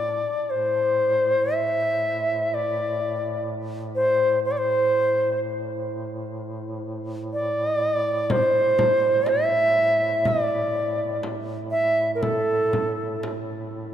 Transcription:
Already playing: duduk A2, bansuri D5
0.48 duduk A2, bansuri C5
1.54 bansuri E5
2.54 bansuri D5
3.95 bansuri C5
4.45 bansuri C5
4.51 bansuri D5
4.58 bansuri C5
7.33 bansuri D5
8.30 bansuri C5, frame drum
8.79 frame drum
9.26 bansuri E5, frame drum
10.25 bansuri D5, frame drum
11.23 frame drum
11.71 bansuri E5
12.15 bansuri A#4
12.22 bansuri A4, frame drum
12.73 frame drum
13.23 frame drum

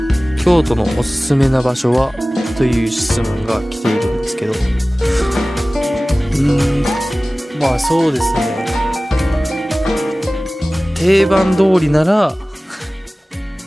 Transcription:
0.10 fingered electric bass C2, tine electric piano A#3 D#4 G4, kick, closed hi-hat
0.47 tine electric piano A#3 D#4 G4, closed hi-hat
0.67 kick
0.85 snare, closed hi-hat
1.22 closed hi-hat
1.43 kick
1.60 closed hi-hat
1.97 kick, closed hi-hat
2.17 tine electric piano A#3 D#4 E4
2.35 snare, closed hi-hat
2.56 tine electric piano A#3 D#4 E4
2.73 kick, closed hi-hat
3.10 fingered electric bass G1, clean electric guitar F3 B3 D4 A#4, tine electric piano B3 F4 A#4, kick, closed hi-hat
3.48 tine electric piano B3 F4 A#4, closed hi-hat
3.85 clean electric guitar F3 B3 D4 A#4, electric slide guitar A#4, snare, closed hi-hat
4.23 closed hi-hat
4.61 fingered electric bass B1, electric slide guitar G#4, closed hi-hat
4.98 electric slide guitar A#4, snare, closed hi-hat
5.18 tine electric piano B3 F4 A#4, electric slide guitar G4
5.35 clean electric guitar F3 B3 D4 A#4, electric slide guitar G4, snare, closed hi-hat
5.56 tine electric piano B3 F4 A#4
5.73 electric slide guitar D4, closed hi-hat
5.93 muted fingered electric bass stroke, snare
6.11 fingered electric bass G1, tine electric piano B3 F4 A#4, kick, closed hi-hat
6.48 tine electric piano B3 F4 B4, closed hi-hat
6.85 clean electric guitar F3 B3 D4 A#4, electric slide guitar A#5, snare, closed hi-hat
7.23 closed hi-hat
7.61 electric slide guitar G5, closed hi-hat
7.84 electric slide guitar A#5
7.99 snare, closed hi-hat
8.19 tine electric piano B3 F4 A#4, electric slide guitar A#5
8.35 clean electric guitar F3 B3 D4 A#4, electric slide guitar F5, snare, closed hi-hat
8.57 tine electric piano B3 F4 A#4, electric slide guitar G5
8.72 clean electric guitar F3 B3 D4 A#4, electric slide guitar A#5, closed hi-hat
8.96 electric slide guitar G5
9.11 fingered electric bass C2, clean electric guitar E3 A#3 D#4 G4, tine electric piano D#4 E4 A#4, electric slide guitar C5, kick, closed hi-hat
9.34 electric slide guitar D#5
9.49 tine electric piano D#4 E4 C5, electric slide guitar G5, closed hi-hat
9.71 electric slide guitar D#5
9.85 clean electric guitar E3 A#3 D#4 G4, electric slide guitar A#4, snare, closed hi-hat
10.24 electric slide guitar C5, closed hi-hat
10.61 fingered electric bass E2, closed hi-hat
10.99 closed hi-hat
11.19 tine electric piano D#4 E4 C5
11.36 clean electric guitar E3 A#3 D#4 G4, snare, closed hi-hat
11.56 tine electric piano D#4 E4 A#4
11.74 closed hi-hat
11.95 muted fingered electric bass stroke

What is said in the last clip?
京都のおすすめな場所はという質問が来ているんですけど。うーんまあそうですね。定番通りなら